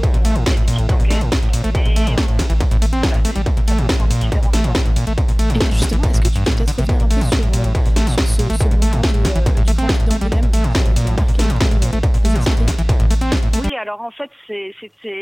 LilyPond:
<<
  \new Staff \with { instrumentName = "Acid bass" } { \clef bass \time 4/4 \key a \phrygian \tempo 4 = 140 a,16 bes,16 a16 a,16 a,16 a,16 bes,16 a,16 a,16 bes,16 a16 a,16 a,16 a,16 bes,16 a16 | bes,16 bes,16 a16 a,16 a16 a,16 a16 e16 bes,16 a,16 a16 c'16 e16 a,16 a16 g16 | a,16 bes,16 a16 a,16 a,16 a,16 bes,16 a,16 a,16 bes,16 a16 a,16 a,16 a,16 bes,16 a16 | bes,16 bes,16 a16 a,16 a16 a,16 a16 e16 bes,16 a,16 a,16 g,16 a,16 c16 d16 c16 |
a,16 bes,16 a16 a,16 a,16 a,16 bes,16 a,16 a,16 bes,16 a16 a,16 a,16 a,16 bes,16 a16 | bes,16 bes,16 a16 a,16 a16 a,16 a16 e16 bes,16 a,16 a16 c'16 e16 a,16 a16 g16 | a,16 bes,16 a16 a,16 a,16 a,16 bes,16 a,16 a,16 bes,16 a16 a,16 a,16 a,16 bes,16 a16 | bes,16 bes,16 a16 a,16 a16 a,16 a16 e16 bes,16 a,16 a16 c'16 e16 a,16 a16 g16 | }
  \new Staff \with { instrumentName = "Sub bass" } { \clef bass \time 4/4 \key a \phrygian r16 a,,16 a,,16 a,,16 r16 a,,16 r16 a,,16 r16 a,,16 a,,16 a,,16 r16 a,,16 r16 a,,16 | r16 a,,16 a,,16 a,,16 r16 a,,16 r16 a,,16 r16 a,,16 a,,16 a,,16 r16 a,,16 r16 a,,16 | r16 a,,16 a,,16 a,,16 r16 a,,16 r16 a,,16 r16 a,,16 a,,16 a,,16 r16 a,,16 r16 a,,16 | r16 a,,16 a,,16 a,,16 r16 a,,16 r16 a,,16 r16 a,,16 a,,16 a,,16 r16 a,,16 r16 a,,16 |
r16 a,,16 a,,16 a,,16 r16 a,,16 r16 a,,16 r16 a,,16 a,,16 a,,16 r16 a,,16 r16 a,,16 | r16 a,,16 a,,16 a,,16 r16 a,,16 r16 a,,16 r16 a,,16 a,,16 a,,16 r16 a,,16 r16 a,,16 | r16 a,,16 a,,16 a,,16 r16 a,,16 r16 a,,16 r16 a,,16 a,,16 a,,16 r16 a,,16 r16 a,,16 | r16 a,,16 a,,16 a,,16 r16 a,,16 r16 a,,16 r16 a,,16 a,,16 a,,16 r16 a,,16 r16 a,,16 | }
  \new DrumStaff \with { instrumentName = "Drums" } \drummode { \time 4/4 <hh bd cymr>16 hh16 <hho cymr>16 hh16 <hh bd cymr sn>16 hh16 <hho cymr>16 hh16 <hh bd cymr>16 hho16 <hho cymr sn>16 hh16 <hh bd cymr sn>16 hh16 <hho cymr>16 hh16 | <hh bd cymr>16 hh16 <hho cymr>16 hh16 <hh bd cymr sn>16 hh16 <hho bd cymr sn>16 hh16 <hh bd cymr>16 hh16 <hho cymr>16 hh16 <hh bd cymr sn>16 hh16 <hho cymr>16 hh16 | <hh bd cymr>16 hh16 <hho cymr>16 hh16 <hh bd cymr sn>16 hh16 <hho cymr>16 hh16 <hh bd cymr>16 hho16 <hho cymr sn>16 hh16 <hh bd cymr sn>16 hh16 <hho cymr>16 hh16 | <hh bd cymr>16 hho16 <hho cymr>16 hh16 <hh bd cymr sn>16 hh16 <hho bd cymr sn>16 hh16 <hh bd cymr>16 hh16 <hho cymr>16 hh16 <hh bd cymr sn>16 hh16 <hho cymr>16 hh16 |
<hh bd cymr>16 hh16 <hho cymr>16 hh16 <hh bd cymr sn>16 hh16 <hho cymr>16 hh16 <hh bd cymr>16 hho16 <hho cymr sn>16 hh16 <hh bd cymr sn>16 hh16 <hho cymr>16 hh16 | <hh bd cymr>16 hh16 <hho cymr>16 hh16 <hh bd cymr sn>16 hh16 <hho bd cymr sn>16 hh16 <hh bd cymr>16 hh16 <hho cymr>16 hh16 <hh bd cymr sn>16 hh16 <hho cymr>16 hh16 | <hh bd cymr>16 hh16 <hho cymr>16 hh16 <hh bd cymr sn>16 hh16 <hho cymr>16 hh16 <hh bd cymr>16 hho16 <hho cymr sn>16 hh16 <hh bd cymr sn>16 hh16 <hho cymr>16 hh16 | <hh bd cymr>16 hho16 <hho cymr>16 hh16 <hh bd cymr sn>16 hh16 <hho bd cymr sn>16 hh16 <hh bd cymr>16 hh16 <hho cymr>16 hh16 <hh bd cymr sn>16 hh16 <hho cymr>16 hh16 | }
>>